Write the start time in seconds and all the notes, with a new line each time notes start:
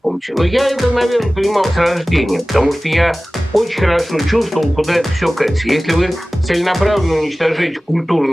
0.37 kick, closed hi-hat
0.58 open hi-hat, high bongo
0.69 closed hi-hat
0.80 kick, clap, closed hi-hat
1.01 open hi-hat, high bongo
1.12 closed hi-hat
1.22 kick, closed hi-hat
1.44 open hi-hat, high bongo
1.54 closed hi-hat
1.65 kick, clap, closed hi-hat
1.75 high bongo
1.86 open hi-hat
1.97 closed hi-hat
2.07 kick, closed hi-hat
2.18 high bongo
2.29 open hi-hat
2.39 closed hi-hat
2.50 kick, clap, closed hi-hat
2.61 high bongo
2.71 open hi-hat
2.82 closed hi-hat
2.93 kick, closed hi-hat, high bongo
3.14 open hi-hat
3.24 closed hi-hat
3.35 kick, clap, closed hi-hat, high bongo
3.56 open hi-hat
3.67 closed hi-hat
3.78 kick, closed hi-hat, high bongo
3.99 open hi-hat
4.10 closed hi-hat, high bongo
4.20 kick, clap, closed hi-hat
4.41 open hi-hat
4.52 closed hi-hat, high bongo
4.63 kick, closed hi-hat
4.84 open hi-hat
4.95 closed hi-hat, high bongo
5.05 kick, clap, closed hi-hat
5.27 open hi-hat, high bongo
5.37 closed hi-hat
5.48 kick, closed hi-hat
5.69 open hi-hat, high bongo
5.80 closed hi-hat
5.90 kick, clap, closed hi-hat
6.12 open hi-hat, high bongo
6.22 closed hi-hat
6.33 kick, closed hi-hat
6.44 high bongo
6.54 open hi-hat
6.65 closed hi-hat
6.75 kick, clap, closed hi-hat
6.86 high bongo
6.97 kick, crash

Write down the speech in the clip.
помните. Но я это, наверное, понимал с рождения, потому что я очень хорошо чувствовал, куда это все катится. Если вы целенаправленно уничтожаете культуру